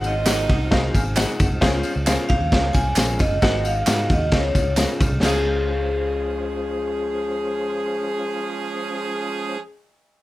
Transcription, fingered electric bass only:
0.00 0.46 G#1 loud
0.49 0.89 C2 loud
0.95 1.24 G#1 medium
1.40 1.50 F#1 loud
1.51 1.61 C2 medium
1.62 1.81 C#2 loud
1.96 2.15 C#2 loud
2.30 2.40 C2 medium
2.41 2.50 D#2 loud
2.52 2.72 C#2 loud
2.74 2.94 C2 medium
2.97 3.16 A#1 loud
3.20 3.40 F#1 loud
3.42 3.81 G#1 loud
3.87 4.07 G#2 loud
4.10 4.29 D#2 medium
4.32 4.52 C#2 loud
4.55 4.84 C#2 loud
5.00 5.10 C2 loud
5.11 5.21 C2 medium
5.22 9.61 C#2 medium

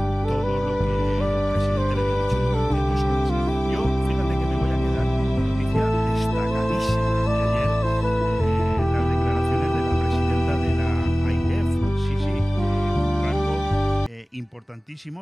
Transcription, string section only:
0.00 2.67 B4 medium
0.00 2.67 D5 soft
0.00 5.70 G5 medium
0.00 5.70 D6 medium
2.71 8.74 C4 medium
2.71 8.74 E5 medium
5.75 8.75 A5 medium
5.75 8.75 E6 medium
8.77 11.79 B4 medium
8.77 11.79 E5 medium
8.77 11.78 G5 medium
8.77 11.78 E6 medium
11.81 14.06 G4 medium
11.81 14.06 D5 medium
11.81 14.06 G5 medium
11.81 14.06 D6 medium

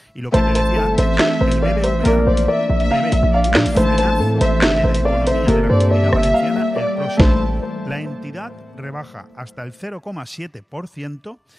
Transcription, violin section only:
0.33 0.94 A5 loud
0.98 1.59 E5 loud
1.62 1.83 F5 medium
1.84 2.04 E5 medium
2.26 2.47 D5 medium
2.48 3.30 E5 loud
3.34 3.54 D5 medium
3.55 3.76 F5 medium
3.77 4.37 A5 loud
4.41 5.01 E5 medium
5.05 5.26 F5 medium
5.27 5.47 E5 medium
5.70 5.90 D5 medium
5.91 6.73 E5 loud
6.77 6.97 D5 medium
6.99 7.19 G5 medium
7.20 7.39 A5 medium

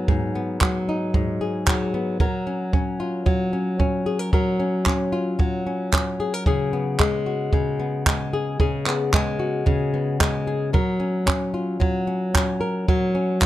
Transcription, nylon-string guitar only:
0.00 0.61 F#3 medium
0.00 0.34 B3 medium
0.00 0.88 D#4 medium
0.00 1.40 G#4 medium
0.08 1.13 G#2 medium
0.35 1.93 B3 medium
0.62 1.67 F#3 medium
0.89 2.26 D#4 medium
1.14 2.26 G#2 medium
1.41 2.20 G#4 medium
1.67 2.20 F#3 medium
1.94 2.26 B3 medium
2.20 3.26 F#3 medium
2.20 4.06 A#4 medium
2.47 2.73 C#4 soft
2.73 3.53 C#4 medium
3.00 5.11 F4 medium
3.26 4.33 F#3 medium
3.53 3.79 C#4 soft
3.79 4.59 C#4 medium
4.06 4.19 G#4 medium
4.19 4.32 A#4 soft
4.33 5.38 F#3 medium
4.33 6.20 A#4 medium
4.60 4.86 C#4 medium
4.86 5.66 C#4 medium
5.12 6.51 F4 medium
5.39 7.00 F#3 medium
5.67 5.93 C#4 medium
5.93 6.73 C#4 medium
6.20 6.34 G#4 medium
6.34 6.47 A#4 soft
6.47 7.52 C#3 medium
6.47 8.32 G#4 medium
6.73 7.78 B3 medium
7.00 8.05 G#3 medium
7.26 9.39 F#4 medium
7.53 8.59 C#3 medium
7.80 8.85 B3 medium
8.07 9.13 G#3 medium
8.33 8.59 G#4 medium
8.60 9.65 C#3 medium
8.60 10.46 G#4 medium
8.86 9.93 B3 medium
9.14 10.19 G#3 medium
9.39 11.53 F#4 medium
9.66 10.79 C#3 medium
9.94 10.79 B3 medium
10.20 10.73 G#3 medium
10.47 10.73 G#4 medium
10.73 11.80 F#3 medium
10.73 12.59 A#4 medium
11.00 11.25 C#4 soft
11.26 12.06 C#4 medium
11.54 13.45 F4 medium
11.80 12.88 F#3 medium
12.07 12.33 C#4 soft
12.34 13.14 C#4 medium
12.61 12.88 A#4 medium
12.89 13.45 F#3 medium
12.89 13.45 A#4 medium
13.15 13.40 C#4 medium
13.41 13.45 C#4 medium

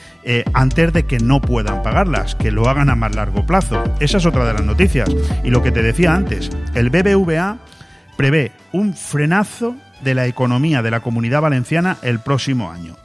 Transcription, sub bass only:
0.71 0.81 G1 medium
0.83 1.03 G1 medium
1.19 1.39 G1 medium
1.68 1.88 G1 medium
2.16 2.36 F1 medium
2.64 2.75 G1 medium
2.77 2.97 G1 medium
3.13 3.33 G1 medium
3.61 3.81 G1 medium
4.09 4.30 F1 medium
4.58 4.68 D2 loud
4.70 4.90 D2 medium
5.06 5.27 D2 medium
5.55 5.75 D2 medium
6.03 6.23 C2 medium
6.51 6.62 D2 medium
6.64 6.84 D2 loud
7.00 7.20 D2 medium
7.48 7.69 D2 medium
7.97 8.17 C2 loud

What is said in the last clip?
eh, antes de que no puedan pagarlas, que lo hagan a más largo plazo. Esa es otra de las noticias. Y lo que te decía antes, el BBVA prevé un frenazo de la economía de la comunidad valenciana el próximo año.